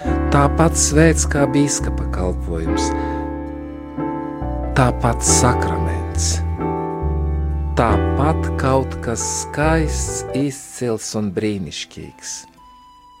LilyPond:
<<
  \new Staff \with { instrumentName = "Grand piano" } { \time 6/8 \key e \minor \tempo 4. = 46 << { <d'' fis''>16 r2 r8. | r2 <d'' fis''>16 <c'' e''>16 <a' c''>16 <fis' a'>16~ | <fis' a'>16 r2 r8. | r2 r16 <fis' a'>16 <g' b'>16 <b' d''>16 | } \\ { <d c' e' fis'>4. <d c' e' a'>4. | <d c' e' gis' a'>4. <d c' e' a'>4. | <e d' fis' g' a'>4. <e d' fis' g' a'>4. | <e d' fis' g' b'>4. a'8 b'4 | } >> }
  \new Staff \with { instrumentName = "Fingered electric bass" } { \clef bass \time 6/8 \key e \minor d,4 d,8 r8 c,4 | d,2 b,,8 b,,8 | e,4 e,8 r8 d,4 | e,2 c,8 a,,8 | }
>>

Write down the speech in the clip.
tāpat svēts kā biskupa kalpojums, tāpat sakraments, tāpat kaut kas skaists, izcils un brīnišķīgs.